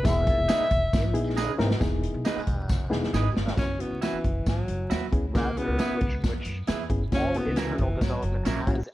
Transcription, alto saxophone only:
\new Staff \with { instrumentName = "Alto saxophone" } { \time 4/4 \key fis \mixolydian \tempo 4 = 136 e''2. r4 | r1 | cis'8 b8 e4 fis4. r8 | ais8 b4. r2 |
cis'8 b8 e8 e8 fis4. r8 | }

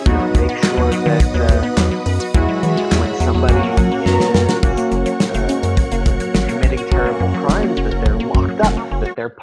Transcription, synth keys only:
\new Staff \with { instrumentName = "Synth keys" } { \time 4/4 \key fis \mixolydian \tempo 4 = 105 << { r1 | r2 r8 fis''8 ais''4 | r1 | r1 | } \\ { <b dis' fis'>1 | <gis e' fis'>2 <ais cis' fis'>2 | <ais cis' fis'>1 | <ais cis' fis'>1 | } >> }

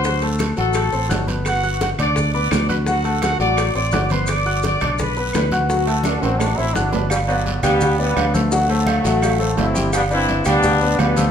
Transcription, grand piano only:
\new Staff \with { instrumentName = "Grand piano" } { \time 4/4 \key g \major \tempo 4 = 170 <fis fis' fis''>8 <a a' a''>4 <fis fis' fis''>4 <c' c'' c'''>8 <fis' fis'' fis'''>8 <b b' b''>8~ | <b b' b''>8 <fis' fis'' fis'''>4 <d' d'' d'''>4 <b b' b''>4 <fis' fis'' fis'''>8 | <fis fis' fis''>8 <a a' a''>4 <fis fis' fis''>4 <c' c'' c'''>8 <fis' fis'' fis'''>8 <b b' b''>8~ | <b b' b''>8 <fis' fis'' fis'''>4 <d' d'' d'''>4 <b b' b''>4 <fis' fis'' fis'''>8 |
<fis fis' fis''>8 <a a' a''>4 <fis fis' fis''>4 <c' c'' c'''>8 <fis' fis'' fis'''>8 <b b' b''>8 | r8 <b b' d''>4 <g g' g''>4 <b b' d''>4 <a a' c''>8 | <fis fis' fis''>8 <a a' c''>4 <fis fis' fis''>4 <a a' c''>4 <g g' g''>8~ | <g g' g''>8 <d' b' d''>4 <g g' g''>4 <b b' d''>4 <a a' c''>8 | }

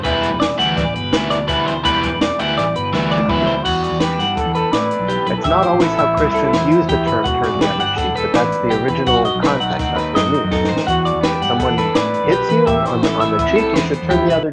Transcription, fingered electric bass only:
\new Staff \with { instrumentName = "Fingered electric bass" } { \clef bass \time 5/4 \key e \minor \tempo 4 = 166 e,,8. e,,16 e,,16 r16 d,8 a,,8 g,,8 d,2 | e,,8. e,,16 e,,16 r16 d,8 a,,8 g,,8 d,2 | e,8. e,8. g,8 r16 e,8 r16 a,8 r16 b,,8 r16 b,,16 r16 | a,,8 r16 a,,8. a,,8. c,8. e,8 r16 e,8. g,,16 r16 |
e,,8. e,,8. g,,8 r16 e,,8 r16 a,,8 r16 b,,8 r16 e,16 r16 | b,,8 r16 b,,8. b,,8. dis,8. fis,8 r16 fis,8. a,,16 r16 | e,8. e,8. g,8 r16 e,8 r16 a,8 r16 b,,8 r16 e16 r16 | a,,8 r16 a,,8. a,,8. c,8. e,8 r16 e,8. b,,16 r16 | }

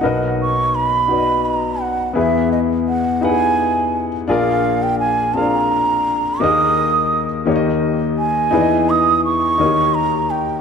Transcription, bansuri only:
\new Staff \with { instrumentName = "Bansuri" } { \time 6/8 \key b \major \tempo 4. = 57 fis''8 cis'''8 b''4 ais''8 fis''8 | e''8 dis''8 fis''8 gis''4 r8 | eis''8. g''16 gis''8 ais''4. | dis'''4 r4. gis''8~ |
gis''8 dis'''8 cis'''4 ais''8 g''8 | }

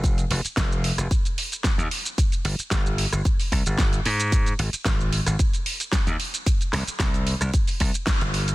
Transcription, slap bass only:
\new Staff \with { instrumentName = "Slap bass" } { \clef bass \time 4/4 \key c \phrygian \tempo 4 = 112 f,,16 r16 f,,16 r16 f,,8 r16 f,,16 r4 r16 ees,16 r8 | r8 g,,16 r16 g,,8 r16 g,,16 r8 c,16 g,,8 r16 aes,8~ | aes,16 r16 aes,,16 r16 aes,,8 r16 aes,,16 r4 r16 ees,16 r8 | r8 c,16 r16 c,8 r16 c,16 r8 c,16 r8 g,,8 r16 | }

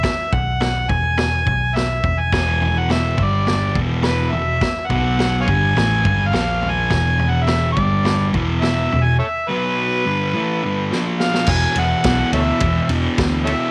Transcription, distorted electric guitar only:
\new Staff \with { instrumentName = "Distorted electric guitar" } { \clef bass \time 4/4 \key b \mixolydian \tempo 4 = 105 r1 | <e, b, e>4. <g, d g>4 <e, b, e>4 <e, b,>8 | r8 <b, fis b>4 <g, d g>8 <a, e a>8 <g, d g>8 <ais, eis ais>4 | <e, b, e>4. <g, d g>4 <e, b, e>4 <e, b,>8 |
r8 <b, fis b>4 <g, d g>8 <a, e a>8 <g, d g>8 <ais, eis ais>4 | \key e \mixolydian <e, b, e>8 <e, b, e>8 <e, b, e>8 <e, b, e>8 <e, b, e>8 <e, b, e>8 <e, b, e>8 <e, b, e>8 | }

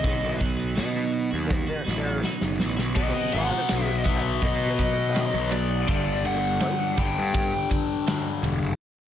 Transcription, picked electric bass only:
\new Staff \with { instrumentName = "Picked electric bass" } { \clef bass \time 4/4 \key b \minor \tempo 4 = 82 b,,16 b,,8. b,8. dis,8 r16 a,,8 r16 fis,,16 a,,16 b,,16 | \key b \dorian b,,16 r16 gis,,16 r16 b,,4 b,4~ b,16 b,,8. | g,,8 g,,8 r8 g,,16 g,8 r4 r16 e,,16 fis,,16 | }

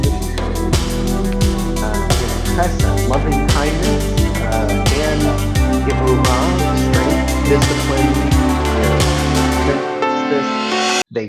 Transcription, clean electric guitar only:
\new Staff \with { instrumentName = "Clean electric guitar" } { \time 4/4 \key e \minor \tempo 4 = 87 e16 e16 e'16 e'16 e16 e16 b16 e16 e16 e16 e'16 e'16 e16 e16 b16 e16 | g16 g16 g'16 g'16 g16 g16 d'16 g16 g16 g16 g'16 g'16 g16 g16 d'16 g16 | c'16 c'16 c''16 c''16 c'16 c'16 g'16 c'16 c'16 c'16 c''16 c''16 c'16 c'16 g'16 c'16 | d16 d16 d'16 d'16 d16 d16 a16 d16 r2 | }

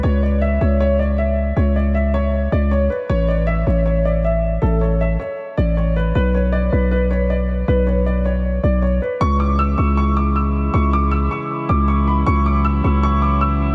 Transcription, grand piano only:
\new Staff \with { instrumentName = "Grand piano" } { \time 4/4 \key cis \phrygian \tempo 4 = 157 cis''8 d''8 e''8 cis''8 cis''8 d''8 e''4 | cis''8 d''8 e''8 cis''4 d''8 cis''8 b'8 | cis''8 d''8 e''8 cis''8 cis''8 d''8 e''4 | a'8 cis''8 e''8 cis''4 d''8 cis''8 b'8 |
b'8 cis''8 d''8 b'8 b'8 cis''8 d''4 | b'8 cis''8 d''8 cis''4 d''8 cis''8 b'8 | cis'''8 d'''8 e'''8 cis'''8 cis'''8 d'''8 e'''4 | cis'''8 d'''8 e'''8 cis'''4 d'''8 cis'''8 b''8 |
cis'''8 d'''8 e'''8 cis'''8 cis'''8 d'''8 e'''4 | }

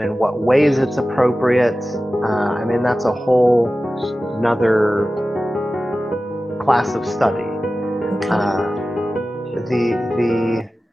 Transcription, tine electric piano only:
\new Staff \with { instrumentName = "Tine electric piano" } { \clef bass \time 4/4 \key gis \dorian \tempo 4 = 158 gis,8 dis8 gis8 b8 dis'8 b8 gis8 dis8 | gis,8 dis8 gis8 b8 dis'8 b8 gis8 dis8 | cis8 eis8 gis8 cis'8 dis'8 cis'8 gis8 eis8 | cis8 eis8 gis8 cis'8 dis'8 cis'8 gis8 eis8 |
gis,8 dis8 gis8 b8 dis'8 b8 gis8 dis8 | gis,8 dis8 gis8 b8 dis'8 b8 gis8 dis8 | b,8 dis8 fis8 b8 dis'8 b8 fis8 dis8 | }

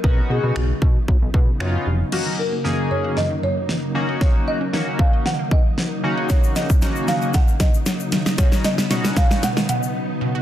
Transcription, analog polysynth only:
\new Staff \with { instrumentName = "Analog polysynth" } { \time 4/4 \key fis \major \tempo 4 = 115 <b cis' dis' fis'>4 r2 <b cis' dis' eis'>8 r8 | <ais cis' dis' fis'>8 r8 <ais cis' dis' gis'>4 r4. <ais cis' dis' fis'>8~ | <ais cis' dis' fis'>8 r8 <ais cis' dis' fis'>4 r4. <cis ais cis' dis' fis'>8~ | <cis ais cis' dis' fis'>8 r8 <cis ais cis' dis' fis'>4 r2 |
<b cis' dis' fis'>8 r8 <b cis' dis' fis'>4 r2 | }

